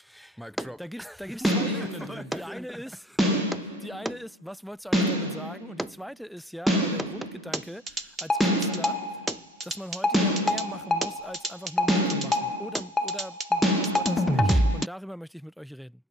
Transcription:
0.58 kick
1.45 snare
2.32 kick
3.19 snare
3.52 kick
4.06 kick
4.93 snare
5.80 kick
6.67 snare
7.00 kick
7.21 kick
7.54 kick, closed hi-hat
7.87 closed hi-hat
7.97 closed hi-hat
8.19 closed hi-hat
8.30 low woodblock
8.41 snare, closed hi-hat
8.62 closed hi-hat
8.74 closed hi-hat
8.84 closed hi-hat, low woodblock
9.27 kick, closed hi-hat
9.61 closed hi-hat
9.71 closed hi-hat
9.93 closed hi-hat
10.04 low woodblock
10.14 snare, closed hi-hat
10.36 closed hi-hat
10.47 kick, closed hi-hat, low woodblock
10.58 closed hi-hat
10.91 low woodblock
11.01 kick, closed hi-hat
11.34 closed hi-hat
11.45 closed hi-hat
11.67 closed hi-hat
11.78 low woodblock
11.88 snare, closed hi-hat
12.10 closed hi-hat
12.21 closed hi-hat
12.32 closed hi-hat, low woodblock
12.75 kick, closed hi-hat
12.97 low woodblock
13.08 closed hi-hat
13.19 closed hi-hat
13.41 closed hi-hat
13.52 low woodblock
13.62 snare, closed hi-hat
13.84 closed hi-hat
13.95 kick, closed hi-hat, low woodblock
14.06 closed hi-hat, high tom
14.17 high tom
14.27 mid tom
14.39 mid tom, low woodblock
14.49 kick, snare, closed hi-hat
14.82 snare, closed hi-hat

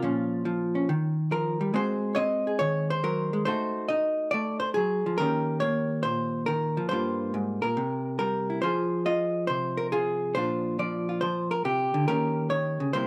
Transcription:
Already playing: F4
0.02 A#2 F3 C#4
0.45 F3
0.75 C#4
0.89 D#3
1.31 F3 A#4
1.61 G3
1.74 G#3 C4 F#4 G#4 C5
2.15 C4 C#5 D#5
2.47 G#4
2.59 D#3 C#5
2.90 C5
3.04 F#3 A#4
3.33 G#3
3.45 A3 D#4 F#4 C5
3.88 D#4 D#5
4.31 A3 D5
4.60 C5
4.74 F#3 G#4
5.06 F3
5.18 D#3 A#3 C#4 G4 A#4
5.60 A#3 C#5
6.03 A#2 C5
6.46 D#3 A#4
6.77 F3
6.89 G2 G3 C5
6.93 A#3 F4
7.34 G#2
7.62 A#2 A#4
7.77 C3
8.19 G3 A#4
8.50 E4
8.62 F3 F4 G#4 C5
9.06 F4 D#5
9.47 C3 C5
9.77 A#4
9.92 F4 G#4
10.35 A#2 F3 D4 F4 C5
10.79 F3 D5
11.09 F4
11.21 F3 C5
11.51 A#4
11.65 C3 G4
11.94 D3
12.08 D#3 A#3 C#4 G4 A#4
12.50 D#3 C#5
12.80 C#3
12.93 C3 G3 A#3 E4 C5

